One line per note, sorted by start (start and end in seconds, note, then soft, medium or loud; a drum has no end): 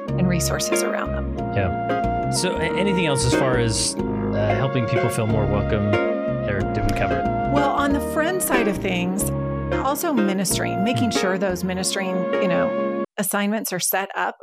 0.06 0.52 C#2 loud
0.06 0.66 G#3 medium
0.06 2.00 G#3 medium
0.06 0.66 A#3 medium
0.06 2.64 A#3 medium
0.06 1.35 C#4 medium
0.06 0.66 C#4 medium
0.06 0.14 E4 soft
0.06 1.35 F4 medium
0.06 0.67 A#4 medium
0.06 1.33 D#5 loud
0.14 0.70 F4 medium
0.60 muted upright bass stroke soft
0.70 1.34 G#3 medium
0.70 1.36 A#3 medium
0.70 1.36 C#4 medium
0.70 1.36 F4 medium
0.70 0.89 F4 medium
0.70 0.89 A#4 medium
0.70 1.37 C#5 medium
0.70 0.90 C#5 medium
1.06 1.33 C2 medium
1.36 1.94 A#1 medium
1.36 2.65 A#2 medium
1.36 2.01 C#3 medium
1.36 1.96 G#3 medium
1.36 1.96 C4 medium
1.36 1.97 C#4 medium
1.36 1.97 F4 medium
1.36 1.97 A#4 medium
1.36 2.38 F5 loud
1.89 1.99 C#4 soft
1.89 1.98 G#4 medium
1.89 1.98 C5 medium
2.01 2.20 A#1 medium
2.01 2.61 G#3 medium
2.01 2.66 G#3 medium
2.01 2.62 C4 medium
2.01 2.66 D4 medium
2.01 2.62 D4 medium
2.01 2.62 F4 medium
2.01 2.63 A#4 medium
2.23 2.33 C2 medium
2.37 4.05 A#4 loud
2.55 2.69 E2 medium
2.66 2.96 D#2 loud
2.66 3.96 C#3 medium
2.66 3.96 D#3 medium
2.66 3.96 E3 medium
2.66 2.74 F#3 medium
2.66 3.96 G3 medium
2.66 3.27 C#4 medium
2.66 3.27 D#4 medium
2.66 3.28 E4 medium
2.66 3.28 A#4 medium
2.73 3.30 G3 medium
3.01 muted upright bass stroke soft
3.21 3.31 C#2 medium
3.32 3.97 G3 medium
3.32 3.97 C#4 medium
3.32 3.98 D#4 medium
3.32 3.55 E4 medium
3.32 3.98 E4 medium
3.32 3.55 G4 medium
3.32 3.98 C#5 medium
3.32 3.56 C#5 medium
3.53 3.81 A#1 medium
3.97 4.55 G#1 loud
3.97 5.18 C3 medium
3.97 5.27 C3 medium
3.97 5.26 F#3 medium
3.97 5.17 G#3 medium
3.97 7.85 A#3 medium
3.97 5.18 F4 medium
3.97 5.18 F#4 medium
3.97 5.18 A#4 medium
3.97 6.56 F5 medium
4.32 5.25 C#5 loud
4.50 4.59 F#4 soft
4.50 4.59 C5 soft
4.50 4.58 F5 medium
4.96 5.09 F#4 medium
4.96 5.09 C5 medium
4.96 5.10 F5 medium
5.27 5.74 C#2 medium
5.27 5.87 G#3 medium
5.27 7.86 G#3 medium
5.27 5.88 A#3 medium
5.27 6.57 C#4 medium
5.27 5.88 C#4 medium
5.27 5.88 F4 medium
5.27 5.89 A#4 medium
5.27 6.62 D#5 loud
5.82 muted upright bass stroke soft
5.92 6.56 G#3 medium
5.92 6.58 A#3 medium
5.92 6.57 C#4 medium
5.92 6.10 F4 medium
5.92 6.58 F4 medium
5.92 6.10 A#4 medium
5.92 6.59 C5 medium
5.92 6.11 C#5 medium
6.28 6.55 C2 medium
6.57 7.16 A#1 loud
6.57 7.87 A#2 medium
6.57 7.23 C#3 medium
6.57 7.18 G#3 medium
6.57 7.18 C4 medium
6.57 7.18 C#4 medium
6.57 7.19 F4 medium
6.57 6.67 G#4 medium
6.57 7.91 F5 loud
6.66 7.22 A#4 medium
7.11 7.20 C#4 soft
7.11 7.20 G#4 medium
7.11 7.19 C5 medium
7.22 7.41 A#1 medium
7.22 7.83 G#3 medium
7.22 7.83 C4 medium
7.22 7.84 D4 medium
7.22 7.88 D4 medium
7.22 7.84 F4 medium
7.22 7.84 A#4 medium
7.45 7.55 C2 medium
7.56 7.69 D4 medium
7.56 7.70 G#4 medium
7.56 7.70 C5 medium
7.77 7.88 E2 medium
7.88 8.35 D#2 medium
7.88 10.47 C#3 medium
7.88 10.47 D#3 medium
7.88 9.17 E3 medium
7.88 8.48 G3 medium
7.88 9.18 G3 medium
7.88 8.48 C#4 medium
7.88 8.49 D#4 medium
7.88 8.49 E4 medium
7.88 8.49 A#4 medium
7.88 8.78 D#5 medium
8.42 muted upright bass stroke soft
8.53 9.18 G3 medium
8.53 9.18 C#4 medium
8.53 9.18 D#4 medium
8.53 8.71 E4 medium
8.53 9.19 E4 medium
8.53 8.71 G4 medium
8.53 9.20 G4 medium
8.53 8.72 C#5 medium
8.53 muted upright bass stroke soft
8.75 9.03 A#1 medium
9.08 10.14 C#5 medium
9.18 9.76 C#2 medium
9.18 10.48 F3 medium
9.18 10.39 G#3 medium
9.18 10.48 C#4 medium
9.18 10.39 C#4 medium
9.18 10.39 D#4 medium
9.18 10.40 F4 medium
9.18 10.40 C#5 medium
9.72 9.81 D#4 soft
9.72 9.81 F4 medium
9.72 9.80 C5 medium
10.17 10.30 D#4 medium
10.17 10.31 F4 medium
10.17 10.31 C5 medium
10.49 10.79 A#1 loud
10.49 13.05 C#3 medium
10.49 11.69 G#3 medium
10.49 13.05 G#3 medium
10.49 11.70 A#3 medium
10.49 13.05 A#3 medium
10.49 11.70 C#4 medium
10.49 11.70 F4 medium
10.49 13.05 F4 medium
10.49 11.70 A#4 medium
10.49 11.44 F5 loud
11.15 11.32 C#4 medium
11.15 11.32 G#4 medium
11.15 11.33 A#4 medium
11.49 11.77 F2 medium
11.81 13.05 C#5 loud
12.12 12.72 G#3 medium
12.12 12.73 A#3 medium
12.12 12.73 C#4 medium
12.12 12.73 F4 medium
12.12 12.74 C#5 medium
12.33 12.42 C#4 soft
12.33 12.42 G#4 medium
12.33 12.41 A#4 medium
12.77 13.05 G#3 medium
12.77 13.05 A#3 medium
12.77 13.05 C#4 medium
12.77 13.05 F4 medium
12.77 13.05 C#5 medium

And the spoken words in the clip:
and resources around them. Yeah. So, anything else as far as uh, helping people feel more welcome, or did we cover it? Well, on the friend side of things, also ministering, making mm. sure those ministering, you know, assignments are set up.